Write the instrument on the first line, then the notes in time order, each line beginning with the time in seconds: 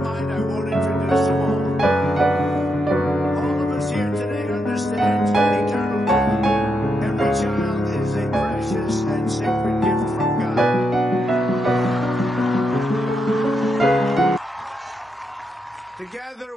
grand piano
Already playing: F#2 C#3
0.01 C#4
0.19 C#3
0.38 A3
0.57 C#3
0.72 F#2 E5
0.94 C#3
1.09 C#4 A4 C#5 F#5
1.30 C#3
1.48 A3
1.66 C#3
1.79 B4 D5 G#5
1.84 F#2
2.02 D3
2.16 D4 B4 D5 F#5
2.39 D3
2.55 D4
2.73 D3
2.87 F#4 B4 D5
2.91 F#2
3.06 D3
3.24 D4
3.42 D3
3.60 D4
3.77 D3
3.94 G#2
4.12 G#3
4.31 D4
4.48 G#3
4.65 B3
4.84 G#3
4.98 F#5
5.02 G#2
5.19 G#3
5.35 D4 B4 D5 G#5
5.56 G#3
5.73 B3
5.93 G#3
6.07 C#2 C#5 F#5 A5
6.27 A2
6.43 A3 C#5 G#5
6.64 A2
6.82 C#3
7.01 A2
7.18 C#2 G#4 C#5 F5
7.39 G#2
7.58 F3
7.77 G#2
7.95 C#3
8.14 G#2
8.33 D2 D5 G#5
8.51 A2
8.71 F#3
8.88 A2
9.07 D3
9.26 A2
9.44 D2 F#5
9.64 A2
9.82 F#3 A5
10.01 A2
10.19 D3 A5
10.38 A2
10.56 B2 B4 D5 G#5
10.74 F#3
10.92 D4 F#5
11.12 F#3
11.28 B3 E5
11.49 F#3
11.64 B2 B4 D5 F#5
11.85 F#3
12.02 D4
12.20 F#3
12.38 B3
12.55 F#3
12.73 C#3
12.90 A3
13.08 A4
13.27 A3
13.44 C#4
13.63 A3
13.80 C#3 G#4 B4 F5
13.99 G#3
14.17 F3 F#5